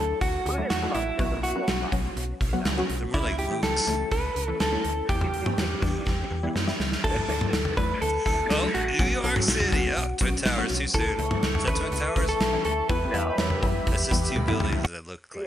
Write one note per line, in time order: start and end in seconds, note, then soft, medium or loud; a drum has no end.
0.00 0.14 D2 loud
0.00 0.48 F#3 medium
0.00 0.48 A3 medium
0.00 0.48 D4 medium
0.00 0.48 E4 medium
0.00 0.21 A4 loud
0.21 0.38 D2 loud
0.21 0.67 F#4 medium
0.21 kick medium
0.21 closed hi-hat medium
0.46 0.63 D2 loud
0.46 closed hi-hat medium
0.58 0.78 F#3 medium
0.58 0.78 A3 medium
0.58 0.78 D4 medium
0.58 0.78 E4 medium
0.70 0.87 E2 medium
0.70 0.93 F#4 medium
0.70 snare loud
0.70 closed hi-hat medium
0.82 1.13 F#3 medium
0.82 1.13 A3 medium
0.82 1.13 D4 medium
0.82 1.13 E4 medium
0.95 1.12 A1 loud
0.95 1.40 E4 medium
0.95 closed hi-hat medium
1.19 1.53 B1 loud
1.19 1.50 F#3 medium
1.19 1.50 B3 medium
1.19 1.50 C#4 medium
1.19 1.50 F#4 medium
1.19 kick loud
1.19 closed hi-hat medium
1.43 1.89 F#4 medium
1.43 closed hi-hat medium
1.56 1.86 F#3 medium
1.56 1.86 B3 medium
1.56 1.86 C#4 medium
1.56 1.86 F#4 medium
1.68 1.85 B1 loud
1.68 snare loud
1.68 closed hi-hat medium
1.92 2.09 B1 loud
1.92 2.43 F#3 medium
1.92 2.43 B3 medium
1.92 2.43 C#4 medium
1.92 2.43 F#4 medium
1.92 kick medium
1.92 closed hi-hat medium
2.17 2.34 B1 loud
2.17 closed hi-hat medium
2.41 2.58 B1 loud
2.41 kick medium
2.41 closed hi-hat medium
2.53 2.73 F#3 medium
2.53 2.73 B3 medium
2.53 2.73 C#4 medium
2.53 2.73 F#4 loud
2.65 2.82 C#2 loud
2.65 snare loud
2.65 closed hi-hat medium
2.77 3.08 F#3 medium
2.77 3.08 B3 medium
2.77 3.08 C#4 medium
2.77 3.08 F#4 loud
2.90 3.07 B1 medium
2.90 closed hi-hat medium
3.14 3.48 C#2 loud
3.14 3.44 E3 medium
3.14 3.44 A3 medium
3.14 3.44 C#4 medium
3.14 3.44 E4 medium
3.14 3.38 E4 medium
3.14 kick loud
3.14 closed hi-hat medium
3.39 3.63 G4 medium
3.39 closed hi-hat medium
3.51 3.81 E3 medium
3.51 3.81 A3 medium
3.51 3.81 C#4 medium
3.51 3.81 G4 medium
3.63 3.80 C#2 loud
3.63 4.08 A4 medium
3.63 snare loud
3.63 closed hi-hat medium
3.87 4.04 C#2 loud
3.87 4.38 E3 medium
3.87 4.38 A3 medium
3.87 4.38 C#4 medium
3.87 4.38 E4 medium
3.87 closed hi-hat medium
4.12 4.29 C#2 loud
4.12 4.57 B4 loud
4.12 kick medium
4.12 closed hi-hat medium
4.36 4.53 C#2 medium
4.36 closed hi-hat medium
4.48 4.68 E3 medium
4.48 4.68 A3 medium
4.48 4.68 C#4 medium
4.48 4.68 E4 medium
4.60 4.77 D2 medium
4.60 5.09 A4 loud
4.60 snare loud
4.60 closed hi-hat medium
4.72 5.03 E3 medium
4.72 5.03 A3 medium
4.72 5.03 C#4 medium
4.72 5.03 E4 medium
4.85 5.02 D2 medium
4.85 closed hi-hat medium
5.09 5.43 E2 loud
5.09 5.40 E3 medium
5.09 5.40 G3 medium
5.09 5.40 B3 medium
5.09 5.40 E4 medium
5.09 6.52 G4 medium
5.09 kick loud
5.09 closed hi-hat medium
5.21 mid tom medium
5.34 closed hi-hat medium
5.46 5.76 E3 medium
5.46 5.76 G3 medium
5.46 5.76 B3 medium
5.46 5.76 C#4 medium
5.46 mid tom medium
5.58 5.75 E2 loud
5.58 snare loud
5.58 closed hi-hat medium
5.82 5.99 E2 loud
5.82 6.33 E3 medium
5.82 6.33 G3 medium
5.82 6.33 B3 medium
5.82 6.33 D4 loud
5.82 kick loud
5.82 closed hi-hat medium
5.82 mid tom medium
6.07 6.24 E2 loud
6.07 kick medium
6.07 snare medium
6.31 6.48 E2 medium
6.43 6.64 E3 medium
6.43 6.64 G3 medium
6.43 6.64 B3 medium
6.43 6.64 E4 loud
6.55 6.73 F#2 medium
6.55 snare medium
6.67 6.98 E3 medium
6.67 6.98 G3 medium
6.67 6.98 B3 medium
6.67 6.98 E4 loud
6.67 snare medium
6.80 6.97 C#2 medium
6.80 snare loud
6.92 snare medium
7.04 7.21 D2 loud
7.04 7.25 F#3 medium
7.04 7.25 A3 medium
7.04 7.25 D4 medium
7.04 7.25 E4 medium
7.04 7.77 A4 loud
7.04 kick loud
7.04 crash medium
7.16 mid tom medium
7.29 7.46 D2 medium
7.29 7.69 F#3 medium
7.29 7.69 A3 medium
7.29 7.69 D4 medium
7.29 7.69 E4 medium
7.29 closed hi-hat medium
7.41 mid tom medium
7.53 7.70 D2 loud
7.53 snare loud
7.53 closed hi-hat medium
7.65 mid tom medium
7.77 7.94 E2 medium
7.77 8.18 F#3 medium
7.77 8.18 A3 medium
7.77 8.18 D4 medium
7.77 8.18 E4 medium
7.77 8.01 B4 loud
7.77 kick loud
7.77 closed hi-hat medium
8.02 8.19 D2 loud
8.02 8.24 A4 loud
8.02 closed hi-hat medium
8.26 8.43 D2 loud
8.26 8.57 F#3 medium
8.26 8.57 A3 medium
8.26 8.56 D4 medium
8.26 8.56 E4 medium
8.26 8.71 A4 loud
8.26 kick medium
8.26 closed hi-hat medium
8.50 8.68 C#2 loud
8.50 snare loud
8.50 closed hi-hat medium
8.62 8.93 F#3 medium
8.62 8.93 A3 medium
8.62 8.93 D4 medium
8.62 8.93 E4 medium
8.74 8.92 A1 medium
8.74 10.17 F#4 medium
8.74 closed hi-hat medium
8.99 9.16 B1 loud
8.99 9.20 F#3 medium
8.99 9.20 B3 medium
8.99 9.20 C#4 medium
8.99 9.20 F#4 medium
8.99 kick loud
8.99 closed hi-hat medium
9.24 9.41 B1 medium
9.24 9.64 F#3 medium
9.24 9.64 B3 medium
9.24 9.64 C#4 medium
9.24 9.64 A4 medium
9.24 closed hi-hat medium
9.36 mid tom loud
9.48 9.65 B1 loud
9.48 snare loud
9.48 closed hi-hat medium
9.60 mid tom medium
9.72 9.90 C#2 medium
9.72 10.13 F#3 medium
9.72 10.13 B3 medium
9.72 10.13 C#4 medium
9.72 10.13 F#4 loud
9.72 kick loud
9.72 closed hi-hat medium
9.97 10.14 B1 loud
9.97 closed hi-hat medium
10.21 10.38 B1 loud
10.21 10.52 F#3 medium
10.21 10.52 B3 medium
10.21 10.52 C#4 medium
10.21 10.52 F#4 loud
10.21 kick medium
10.21 closed hi-hat medium
10.45 10.63 A1 medium
10.45 snare loud
10.45 closed hi-hat medium
10.58 10.88 F#3 loud
10.58 10.88 B3 medium
10.58 10.88 C#4 medium
10.58 10.88 F#4 loud
10.70 10.87 B1 medium
10.70 closed hi-hat medium
10.94 11.11 C#2 loud
10.94 11.15 E3 medium
10.94 11.15 A3 medium
10.94 11.15 C#4 medium
10.94 11.15 E4 medium
10.94 12.88 A4 medium
10.94 11.67 A4 medium
10.94 14.81 E5 medium
10.94 12.88 C#6 medium
10.94 kick loud
10.94 closed hi-hat medium
11.19 11.36 C#2 loud
11.19 11.60 E3 medium
11.19 11.60 A3 medium
11.19 11.60 C#4 medium
11.19 11.60 E4 medium
11.19 closed hi-hat medium
11.31 mid tom medium
11.43 11.60 C#2 loud
11.43 snare loud
11.43 closed hi-hat medium
11.55 mid tom medium
11.67 11.85 D2 medium
11.67 12.08 E3 medium
11.67 12.08 A3 medium
11.67 12.08 C#4 medium
11.67 12.08 E4 medium
11.67 12.28 B4 loud
11.67 kick loud
11.67 closed hi-hat medium
11.92 12.09 C#2 loud
11.92 closed hi-hat medium
12.16 12.33 C#2 loud
12.16 12.47 E3 medium
12.16 12.47 A3 medium
12.16 12.47 C#4 medium
12.16 12.47 E4 medium
12.16 kick medium
12.16 closed hi-hat medium
12.29 12.64 A4 loud
12.40 12.58 B1 medium
12.40 snare loud
12.40 closed hi-hat medium
12.53 12.83 E3 medium
12.53 12.83 A3 medium
12.53 12.84 C#4 medium
12.53 12.83 E4 medium
12.65 12.82 D2 medium
12.65 12.89 A4 loud
12.65 closed hi-hat medium
12.89 13.07 E2 loud
12.89 13.10 E3 medium
12.89 13.10 G3 medium
12.89 13.10 B3 medium
12.89 13.10 E4 medium
12.89 14.83 G4 medium
12.89 14.56 B4 medium
12.89 14.83 B5 medium
12.89 kick loud
12.89 closed hi-hat medium
13.14 13.31 E2 medium
13.14 13.55 E3 medium
13.14 13.55 G3 medium
13.14 13.55 B3 medium
13.14 13.55 E4 medium
13.14 closed hi-hat medium
13.38 13.55 E2 loud
13.38 snare loud
13.38 closed hi-hat medium
13.50 mid tom medium
13.62 13.80 F#2 medium
13.62 14.03 E3 medium
13.62 14.03 G3 medium
13.62 14.03 B3 medium
13.62 14.03 E4 loud
13.62 kick loud
13.62 closed hi-hat medium
13.87 14.04 E2 loud
13.87 kick medium
13.87 closed hi-hat medium
14.11 14.28 E2 loud
14.11 14.42 E3 medium
14.11 14.42 G3 medium
14.11 14.42 B3 medium
14.11 14.42 E4 loud
14.11 kick medium
14.11 closed hi-hat medium
14.36 14.53 D2 loud
14.36 high tom medium
14.48 14.78 E3 medium
14.48 14.79 G3 medium
14.48 14.78 B3 medium
14.48 14.78 E4 loud
14.48 mid tom medium
14.60 14.77 C#2 medium
14.60 mid tom medium
14.73 floor tom medium